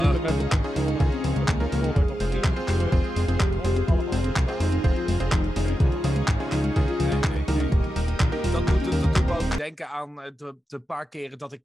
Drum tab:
HH |xxoxxxoxxxoxxxox|xxoxxxoxxxoxxxox|xxoxxxoxxxoxxxox|xxoxxxoxxxoxxxox|
CP |----x-------x---|----x-x-----x---|----x-------x---|----x-x-----x---|
BD |o---o---o---o---|o---o---o---o---|o---o---o---o---|o---o---o---o---|

HH |xxoxxxoxxxoxxxox|
CP |----x---x---x--x|
BD |o---o---o--oo---|